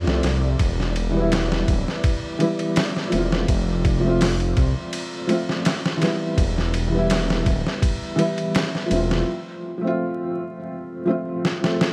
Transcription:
Already playing: felt piano F3 A3 C4 F4, synth texture D5
0.04 detuned saw bass C2, felt piano F3 A3 C4, snare
0.09 felt piano A4
0.23 detuned saw bass C2, snare, ride
0.59 detuned saw bass E1, kick, ride
0.80 snare
0.96 ride
1.11 felt piano E3 G3
1.17 felt piano B3 E4
1.32 snare, ride
1.52 snare
1.68 detuned saw bass D1, kick, ride
1.88 snare
2.04 kick, ride
2.39 felt piano E3 G3 B3, ride
2.44 felt piano E4
2.59 ride
2.76 snare, ride
2.96 snare
3.08 felt piano F3 A3, ride
3.13 detuned saw bass E1, felt piano C4
3.18 felt piano F4
3.32 snare
3.48 detuned saw bass F1, kick, ride
3.85 kick, ride
4.00 felt piano F3 A3
4.06 felt piano C4 F4
4.21 snare, open hi-hat
4.40 ride
4.57 detuned saw bass C2, kick, ride
4.93 ride
5.27 felt piano F3 A3 C4, ride
5.32 felt piano F4
5.49 snare
5.65 snare, ride
5.86 snare
5.97 felt piano E3 G3
6.02 felt piano B3, snare, ride
6.07 felt piano E4
6.38 detuned saw bass E1, kick, ride
6.58 snare
6.74 ride
6.88 felt piano E3 G3
6.95 felt piano B3 E4
7.10 snare, ride
7.30 snare
7.46 detuned saw bass D1, kick, ride
7.67 snare
7.82 kick, ride
8.16 felt piano E3 G3 B3, ride
8.21 felt piano E4
8.38 ride
8.55 snare, ride
8.75 snare
8.86 felt piano F3 A3
8.91 detuned saw bass E1, felt piano C4, ride
8.96 felt piano F4
9.11 snare
9.78 felt piano F3 A3
9.84 felt piano C4 F4
11.05 felt piano F3 A3 C4
11.11 felt piano F4
11.45 snare
11.61 felt piano F3 A3 C4, snare
11.66 felt piano A4
11.81 snare

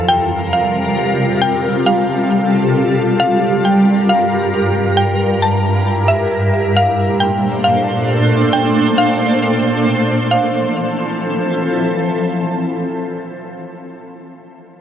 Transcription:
Already playing: ambient pad C3 G3 F4 A#4
0.08 synth pluck G5
0.53 synth pluck F5
1.42 ambient pad A4, synth pluck G5
1.86 synth pluck F5
3.20 ambient pad G2 A#4, synth pluck F5
3.65 synth pluck G5
4.09 synth pluck F5
4.97 ambient pad E4, synth pluck G5
5.42 synth pluck A5
6.08 synth pluck E5
6.76 ambient pad A#2 A3 D4 C5, synth pluck F5
7.20 synth pluck G5
7.64 synth pluck F5
8.53 synth pluck G5
8.98 synth pluck F5
10.31 ambient pad E3 F3 C4 A4, synth pluck F5

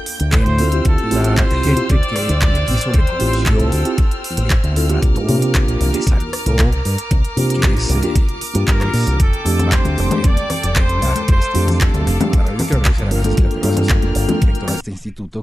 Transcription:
Already playing: violin section A#3 G5 G6
0.06 open hi-hat
0.20 fingered electric bass D2, closed hi-hat
0.32 trumpet section C5, kick, clap, closed hi-hat
0.46 fingered electric bass D2, closed hi-hat
0.59 tine electric piano C4 E4 F4 A4, violin section C5 G5 E6 F6, open hi-hat
0.72 tine electric piano C4 E4 F4 G4, closed hi-hat
0.85 fingered electric bass D2, trumpet section A4, kick, closed hi-hat
0.98 closed hi-hat
1.11 fingered electric bass A1, tine electric piano C4 E4 F4 G4, open hi-hat
1.24 closed hi-hat
1.38 trumpet section C5, kick, clap, closed hi-hat
1.51 fingered electric bass C2, closed hi-hat
1.63 fingered electric bass D2, open hi-hat
1.76 tine electric piano C4 E4 F4 G4, closed hi-hat
1.89 fingered electric bass D2, trumpet section D5, kick, closed hi-hat
2.03 closed hi-hat
2.16 cross-stick, open hi-hat
2.29 fingered electric bass D2, closed hi-hat
2.42 trumpet section D5, kick, clap, closed hi-hat
2.55 closed hi-hat
2.68 fingered electric bass A1, open hi-hat
2.81 closed hi-hat
2.94 fingered electric bass D2, trumpet section C5, kick, closed hi-hat
3.07 closed hi-hat
3.19 fingered electric bass A1, tine electric piano C4 E4 F4 G4, open hi-hat
3.33 closed hi-hat
3.46 trumpet section A4, kick, clap, closed hi-hat
3.59 fingered electric bass C2, closed hi-hat
3.72 fingered electric bass D2, open hi-hat
3.85 tine electric piano C4 E4 F4 G4, closed hi-hat
3.98 kick, closed hi-hat
4.11 closed hi-hat
4.24 open hi-hat
4.37 fingered electric bass A1, closed hi-hat
4.50 kick, clap, closed hi-hat
4.64 fingered electric bass D2, closed hi-hat
4.76 tine electric piano C4 E4 F4 A4, open hi-hat
4.89 tine electric piano A#3 D4 F4 G4, closed hi-hat
5.02 fingered electric bass C2, violin section A#4 D6, kick, closed hi-hat
5.16 closed hi-hat
5.27 fingered electric bass C3, tine electric piano A#3 D4 F4 G4, open hi-hat
5.42 closed hi-hat
5.55 kick, clap, closed hi-hat
5.68 fingered electric bass A#1, closed hi-hat
5.80 fingered electric bass C2, open hi-hat
5.94 tine electric piano A#3 D4 F4 G4, closed hi-hat
6.07 fingered electric bass C2, kick, closed hi-hat
6.20 closed hi-hat
6.33 cross-stick, open hi-hat
6.46 fingered electric bass C2, closed hi-hat
6.59 kick, clap, closed hi-hat
6.72 closed hi-hat
6.85 fingered electric bass G2, open hi-hat
6.98 closed hi-hat
7.11 fingered electric bass C2, kick, closed hi-hat
7.25 closed hi-hat
7.37 fingered electric bass C3, tine electric piano A#3 D4 F4 G4, open hi-hat
7.50 closed hi-hat
7.63 kick, clap, closed hi-hat
7.76 fingered electric bass A#1, closed hi-hat
7.89 fingered electric bass C2, open hi-hat
8.03 tine electric piano A#3 D4 F4 G4, closed hi-hat
8.15 kick, closed hi-hat
8.29 closed hi-hat
8.41 open hi-hat
8.53 fingered electric bass G2, tine electric piano A#3 D4 F4 G4, closed hi-hat
8.68 fingered electric bass G2, trumpet section A#4, kick, clap, closed hi-hat
8.81 cross-stick, clap, closed hi-hat
8.94 fingered electric bass A#2, open hi-hat
9.07 fingered electric bass C2, closed hi-hat
9.20 fingered electric bass F1, violin section A4 G5, trumpet section A4, kick, closed hi-hat
9.33 closed hi-hat
9.45 fingered electric bass F2, tine electric piano A3 C4 D4 G4, open hi-hat, muted conga
9.59 closed hi-hat, low conga
9.72 trumpet section C5, kick, clap, closed hi-hat
9.85 fingered electric bass D2, closed hi-hat, muted conga
9.98 fingered electric bass F1, open hi-hat
10.11 tine electric piano A3 C4 D4 G4, closed hi-hat, high conga, low conga
10.24 fingered electric bass F1, trumpet section D5, kick, closed hi-hat
10.37 closed hi-hat
10.50 cross-stick, open hi-hat, low conga
10.63 fingered electric bass F1, closed hi-hat
10.76 trumpet section C5, kick, clap, closed hi-hat
10.89 closed hi-hat
11.02 fingered electric bass C2, open hi-hat, muted conga
11.16 closed hi-hat, high conga
11.28 fingered electric bass F1, trumpet section C5, violin section F5, kick, closed hi-hat
11.42 closed hi-hat
11.54 fingered electric bass F2, tine electric piano A3 C4 D4 G4, open hi-hat, muted conga
11.68 closed hi-hat, low conga
11.81 trumpet section A4, kick, clap, closed hi-hat
11.94 fingered electric bass D2, closed hi-hat, muted conga
12.07 fingered electric bass F1, open hi-hat
12.20 tine electric piano A3 C4 D4 G4, closed hi-hat, high conga, low conga
12.33 kick, closed hi-hat
12.47 closed hi-hat
12.59 open hi-hat, low conga
12.72 fingered electric bass C2, closed hi-hat
12.85 kick, clap, closed hi-hat
12.98 fingered electric bass G1, closed hi-hat
13.11 tine electric piano A#3 D4 F4 A#4, violin section A#3 G5 F6, open hi-hat
13.24 tine electric piano A#3 D4 F4 A4, closed hi-hat, high conga
13.37 fingered electric bass G1, kick, closed hi-hat
13.51 closed hi-hat
13.63 fingered electric bass G2, tine electric piano A#3 D4 F4 A4, open hi-hat, muted conga
13.76 closed hi-hat, low conga
13.89 kick, clap, closed hi-hat
14.02 fingered electric bass F1, closed hi-hat, muted conga
14.15 fingered electric bass G1, open hi-hat
14.28 tine electric piano A#3 D4 F4 A4, closed hi-hat, high conga, low conga
14.42 fingered electric bass G1, kick, closed hi-hat
14.55 closed hi-hat
14.68 cross-stick, open hi-hat, low conga

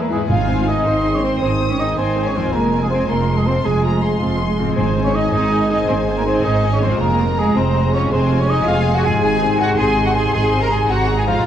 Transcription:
Already playing: cello section E2, harp E3 G#3 B3 E4 G#4 B4 E5, viola section E4
0.01 cello section A#3, violin section A#4, cor anglais A#4
0.10 harp G#2 B4, cello section G#3, french horn section G#3 E4, viola section E4, violin section G#4 B4, cor anglais G#4
0.17 harp C4
0.21 harp D#4
0.26 double bass section G#1, timpani G#2, trombone section D#3 C4, viola section D#4 G#4, cello section F4, harp G#4, violin section F5 G#5
0.30 cor anglais F5
0.48 viola section C4 C5
0.67 cello section D#4, viola section D#4 G#4, violin section D#5, cor anglais D#5
0.86 double bass section G#1, viola section C4 C5, violin section C6
1.05 viola section D#4 G#4
1.14 cello section C#4, violin section C#5, cor anglais C#5
1.23 cello section C4, viola section C4 C5, cor anglais C5, violin section C5
1.42 double bass section G#1, cello section C4, viola section D#4 G#4, cor anglais C5, violin section C5 D#6
1.61 viola section C4 C5
1.70 cello section C#4, violin section C#5, cor anglais C#5
1.79 cello section D#4, viola section D#4 G#4, cor anglais D#5, violin section D#5
1.98 double bass section G#1, cello section C4, viola section C4 C5, cor anglais C5, violin section C5 G#5
2.16 viola section D#4 G#4
2.26 cello section C#4, cor anglais C#5, violin section C#5
2.35 harp F2, cello section C4, viola section C4 C5, cor anglais C5, violin section C5
2.41 harp C4
2.46 harp F4
2.50 double bass section F1, trombone section F3, viola section G#3 G#4, cello section A#3, harp G#4, cor anglais A#4
2.54 trombone section G#3, violin section A#4
2.72 viola section C4 F4
2.82 cello section G#3, cor anglais G#4, violin section G#4
2.90 viola section G#3 G#4, cello section C4, cor anglais C5, violin section C5
3.08 double bass section F1, cello section A#3, viola section C4 F4, cor anglais A#4, violin section A#4 C6
3.29 viola section G#3 G#4
3.37 cello section G#3, cor anglais G#4, violin section G#4
3.46 cello section C4, viola section C4 F4, cor anglais C5, violin section C5
3.65 double bass section F1, viola section G#3 G#4, cello section G#3, cor anglais G#4, violin section G#4 G#5
3.84 viola section C4 F4, violin section A#5
4.03 viola section G#3 G#4, violin section C6
4.21 double bass section F1, viola section C4 F4
4.40 viola section G#3 G#4
4.59 harp G#2, viola section C4 F4
4.64 harp C4
4.68 harp D#4
4.73 harp G#4, cor anglais C5
4.78 double bass section G#1, timpani G#2, trombone section D#3, cello section C4, viola section D#4 G#4, violin section C5 G#5
4.96 viola section C4 C5
5.04 cello section C#4, cor anglais C#5, violin section C#5
5.15 cello section D#4, viola section D#4 G#4, cor anglais D#5, violin section D#5
5.33 double bass section G#1, viola section C4 C5, cello section D#4, cor anglais D#5, violin section D#5
5.51 viola section D#4 G#4
5.70 viola section C4 C5, cello section D#4, cor anglais D#5, violin section D#5
5.88 double bass section G#1, cello section C4, viola section D#4 G#4, cor anglais C5, violin section C5
6.07 viola section C4 C5
6.17 cello section A#3, violin section A#4, cor anglais A#4
6.26 cello section C4, viola section D#4 G#4, cor anglais C5, violin section C5
6.45 double bass section G#1, viola section C4 C5, cello section D#4, cor anglais D#5, violin section D#5
6.64 viola section D#4 G#4
6.73 cello section C#4, cor anglais C#5, violin section C#5
6.82 harp F2, viola section C4 C5, cello section C4, cor anglais C5, violin section C5
6.87 harp C4
6.92 harp F4
6.97 trombone section C3 G#3, harp G#4, cor anglais A#4
7.01 double bass section F1, viola section G#3 G#4, cello section A#3, violin section A#4 A#5
7.19 viola section C4 F4
7.38 viola section G#3 G#4, cello section G#3, cor anglais G#4, violin section G#4
7.56 double bass section F1, viola section C4 F4, cello section C4, cor anglais C5, violin section C5
7.76 viola section G#3 G#4
7.93 viola section C4 F4, cello section C#4, cor anglais C#5, violin section C#5
8.11 double bass section F1, viola section G#3 G#4, cello section C4, violin section C5 G#5, cor anglais C5
8.30 viola section C4 F4
8.39 cello section C#4, violin section C#5, cor anglais C#5
8.49 viola section G#3 G#4, cello section D#4, violin section D#5, cor anglais D#5
8.67 double bass section F1, viola section C4 F4, cello section F4, violin section F5, cor anglais F5
8.86 viola section G#3 G#4
8.95 cello section F#4, violin section F#5, cor anglais F#5
9.04 harp G#2, viola section C4 F4, cello section G#4, violin section G#5, cor anglais G#5
9.09 harp C4
9.14 harp D#4
9.18 harp G#4, cello section G#4
9.22 double bass section G#1, viola section D#4 G#4, violin section G#5, cor anglais G#5
9.41 viola section C4 C5
9.59 viola section D#4 G#4, cello section F#4, cor anglais F#5, violin section F#5
9.77 double bass section G#1, viola section C4 C5, cello section G#4, cor anglais G#5, violin section G#5 C6
9.96 viola section D#4 G#4
10.05 cello section F#4, violin section F#5, cor anglais F#5
10.15 viola section C4 C5, cello section G#4, violin section G#5, cor anglais G#5
10.33 double bass section G#1, viola section D#4 G#4, cello section G#4, violin section G#5, cor anglais G#5
10.53 viola section C4 C5
10.61 cello section A#4, cor anglais A#4, violin section A#5
10.71 viola section D#4 G#4, cello section G#4, cor anglais G#5, violin section G#5
10.89 double bass section G#1, viola section C4 C5, cello section F#4, cor anglais F#5, violin section F#5 A#5
11.09 viola section D#4 G#4
11.17 cello section G#4, violin section G#5, cor anglais G#5
11.27 harp F2, viola section C4 C5, cello section F4, cor anglais F5, violin section F5
11.32 harp C4
11.36 harp F4
11.41 harp G#4

